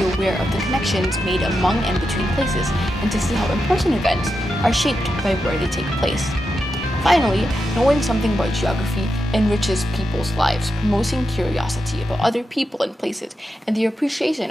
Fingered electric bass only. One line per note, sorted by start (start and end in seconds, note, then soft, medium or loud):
0.00 0.11 A1 medium
0.12 0.31 A1 medium
0.38 0.55 A1 medium
0.61 0.78 A1 medium
0.83 1.01 G2 medium
1.05 1.23 A1 medium
1.30 1.47 A1 medium
1.52 1.70 A1 medium
1.74 1.92 E1 medium
1.97 2.15 F1 medium
2.20 2.38 F1 medium
2.44 2.62 F1 medium
2.67 2.84 F1 medium
3.12 3.30 F1 medium
3.35 3.53 F1 medium
3.58 3.76 C2 medium
3.81 3.99 A#1 medium
4.04 4.23 A#1 medium
4.26 4.45 A#1 medium
4.50 4.69 G2 medium
4.73 4.91 A#1 medium
4.95 5.14 A#1 medium
5.17 5.37 A#1 medium
5.43 5.61 A#1 medium
5.66 5.84 C2 medium
5.89 6.07 C2 medium
6.12 6.30 C2 medium
6.35 6.53 C2 medium
6.59 6.77 C2 medium
6.83 7.00 C2 medium
7.04 7.22 C2 medium
7.28 7.46 G1 medium
7.51 12.16 A1 medium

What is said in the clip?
aware of the connections made among and between places and to see how important events are shaped by where they take place. Finally, knowing something about geography enriches people's lives, promoting curiosity about other people and places, and the appreciation